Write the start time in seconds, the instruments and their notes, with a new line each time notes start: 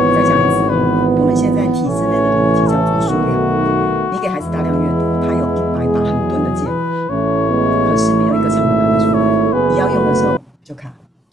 Already playing: tuba G#1, trombone E3, flugelhorn B3, euphonium B3, cornet C#5
0.69 trombone E3, flugelhorn B3, euphonium B3, cornet B4
1.86 tuba A1, trombone E3, euphonium A3, flugelhorn C#4, cornet C#5
2.68 cornet A4
3.08 tuba B1, trombone D#3, euphonium A3, flugelhorn B3, cornet F#4
4.39 tuba E2, trombone E3, euphonium G#3, flugelhorn B3, cornet E4
5.78 trombone G#3, cornet G#4
6.22 trombone F#3
6.67 trombone E3, cornet B4
7.09 tuba A1, euphonium A3, trombone C#4, flugelhorn E4, cornet C#5
7.50 euphonium G#3, trombone B3
7.92 trombone A3, euphonium A3
8.32 tuba G#1, cornet E5
9.14 cornet C#5
9.52 tuba F#1, trombone B3, euphonium B3, flugelhorn G#4, cornet B4
9.91 trombone A3, flugelhorn F#4
10.31 trombone F#3, flugelhorn E4